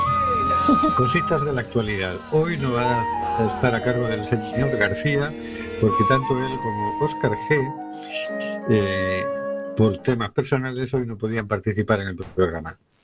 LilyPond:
<<
  \new Staff \with { instrumentName = "Flute" } { \time 6/8 \key ees \dorian \tempo 4. = 58 ees'''2 r4 | r4 bes''8 aes''8 ges''8 ees''8 | ges''8 ees''4 r4 des'''8 | bes''2~ bes''16 ges''8 ees''16~ |
ees''8 des''2 r8 | }
  \new Staff \with { instrumentName = "Steel-string acoustic guitar" } { \clef bass \time 6/8 \key ees \dorian << { r8 <c' ees' aes'>2~ <c' ees' aes'>8 | r8 aes16 bes16 ees'4 aes16 bes8. | r8 bes8 ees'4 bes4 | r8 c'8 ees'4 c'4 |
<aes des' aes'>8 aes8 des'2 | } \\ { aes,4. aes,8 ges,8 f,8 | ees,4. bes,4 ees8 | ees,4. bes,4 ees8 | aes,4. ees4 ees8 |
ges,4. aes,8 ges,8 f,8 | } >> }
>>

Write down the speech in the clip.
Cositas de la actualidad. Hoy no va a estar a cargo del señor García, porque tanto él como Óscar G, eh, por temas personales, hoy no podían participar en el programa.